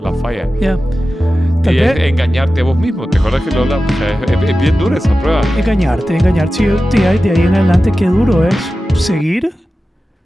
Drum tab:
CC |----------------|x---------------|----------------|
HH |----------------|xxxxxxxxxx-xxxxx|xxxxxxxxxx-xxxxx|
SD |----------------|----o-------o---|----o-------o---|
BD |----------------|o-----o-o-o-----|o-----o-o-----o-|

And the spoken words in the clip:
la falla. Tal y vez- es engañarte a vos mismo. ¿Te acuerdas que lo hablamos? O sea, es, es- es bien dura esa prueba. Engañarte, engañarte. Sí, de ahí, de ahí en adelante, qué duro es seguir